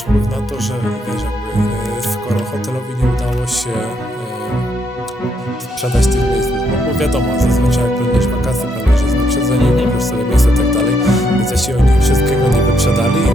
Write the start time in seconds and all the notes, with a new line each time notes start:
0.08 G#1 G#2 G#3 G#4 B4, taiko
0.57 G#2 B3
0.82 G#2 G#3
1.06 G#2 D#4
1.18 taiko
1.55 G#1 G#2 G#3
2.04 G#2 B3
2.28 G#2 G#3
2.53 G#2 D#4
3.01 B1 B2 F#3 F#4 B4, taiko
3.50 B2 B3
3.74 B2 F#3
3.98 B2 D#4
4.47 B1 B2 F#3, cymbal swell
4.97 B2 B3
5.21 B2 F#3
5.46 B2 D#4
5.69 F#4 F#5
5.94 E1 E2 G3 B3 G4 G5, taiko, impact
6.18 E1 E2 G3
6.67 E1 E2 G3 E4 E5
6.92 E1 E2 G3
7.04 taiko
7.40 E1 E2 G3 B3 B4, taiko
7.64 E1 E2 G3
8.13 E1 E2 G3, taiko
8.37 E1 E2 G3
8.61 E4 E5
8.86 B1 B2 F#3 B3 D4 D5, taiko
9.10 B1 B2 F#3
9.59 B1 B2 F#3 B3 B4, taiko
9.84 B1 B2 F#3
10.31 B1 B2 F#3 D4 D5, taiko
10.57 B1 B2 F#3
11.05 B1 B2 F#3 F#4 F#5, taiko high
11.30 B1 B2 F#3, taiko high
11.55 taiko low
11.77 G1 G2 D3 G3 B3 G4 G5, taiko
12.01 G3 D4
12.26 D3 B3
12.52 G3 D4 D5 D6, taiko
12.76 D3 B3
13.00 G3 D4
13.24 D3 B3 B4 B5, taiko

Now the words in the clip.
wpływ na to, że wiesz, jakby e, skoro hotelowi nie udało się sprzedać tych miejsc już, bo, bo, wiadomo, zazwyczaj jak planujesz wakacje, planujesz z wyprzedzeniem, mm -hmm. sobie miejsce i tak dalej, więc jeśli oni wszystkiego nie wyprzedali i